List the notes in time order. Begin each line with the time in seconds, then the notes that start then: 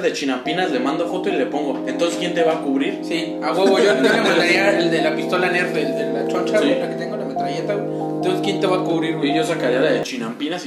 0.45 F3 C4 D#4 G#4 F5
1.10 G5
1.31 F5
1.53 G5
2.39 F5
3.68 D#5
3.90 E3 A#3 G4 E5
4.55 F5
4.77 E5
4.99 F5
5.85 E5
6.71 C5
7.36 D#3 G#3 F4 F5
8.01 G5
8.21 F5
8.44 G5
9.30 F5